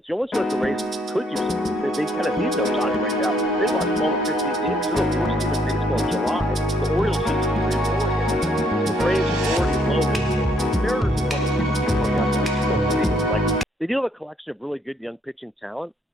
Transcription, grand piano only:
0.32 1.31 G#3 medium
0.32 1.32 B3 medium
0.32 1.33 D#4 medium
0.32 1.33 F#4 medium
1.34 2.61 G#3 medium
1.34 2.62 B3 medium
1.34 2.62 D#4 medium
1.34 2.63 F#4 medium
2.64 3.63 G#3 medium
2.64 3.63 B3 medium
2.64 3.64 D#4 medium
2.64 3.64 F#4 medium
3.66 4.92 G#3 medium
3.66 4.93 B3 medium
3.66 4.93 D#4 medium
3.66 4.94 F#4 medium
4.94 5.93 A#3 medium
4.94 5.94 C#4 medium
4.94 5.95 D#4 medium
4.94 5.95 F#4 medium
5.96 7.23 A#3 medium
5.96 7.23 C#4 medium
5.96 7.24 D#4 medium
5.96 7.25 F#4 medium
7.25 8.24 A#3 medium
7.25 8.25 C#4 medium
7.25 8.25 D#4 medium
7.25 8.26 F#4 medium
8.27 8.96 A#3 medium
8.27 8.97 C#4 medium
8.27 8.98 D#4 medium
8.27 8.98 F#4 medium
8.99 9.54 A#3 medium
8.99 9.54 C#4 medium
8.99 9.54 D#4 medium
8.99 9.55 A#4 loud
9.56 10.55 G#3 medium
9.56 10.56 B3 medium
9.56 10.56 D#4 medium
9.56 10.57 F#4 medium
10.58 11.84 G#3 medium
10.58 11.85 B3 medium
10.58 11.85 D#4 medium
10.58 11.86 F#4 medium
11.86 12.86 G#3 medium
11.86 12.86 B3 medium
11.86 12.87 D#4 medium
11.86 12.87 F#4 medium
12.88 13.63 G#3 medium
12.88 13.63 B3 medium
12.88 13.63 D#4 medium
12.88 13.63 F#4 medium

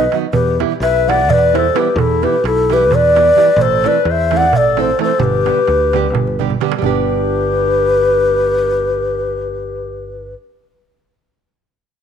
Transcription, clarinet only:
0.00 0.16 B4 medium
0.33 0.57 G4 medium
0.82 1.11 B4 medium
1.09 1.34 D5 medium
1.33 1.60 B4 loud
1.58 1.81 A4 medium
1.80 2.02 G4 medium
2.00 2.26 E4 medium
2.25 2.45 G4 medium
2.47 2.74 E4 medium
2.73 2.97 G4 medium
2.96 3.64 B4 medium
3.62 3.90 A4 medium
3.88 4.11 B4 medium
4.10 4.40 C5 medium
4.38 4.59 D5 medium
4.57 4.81 A4 medium
4.81 5.00 A4 medium
5.01 5.21 A4 medium
5.20 6.39 G4 medium
6.79 10.30 G4 medium

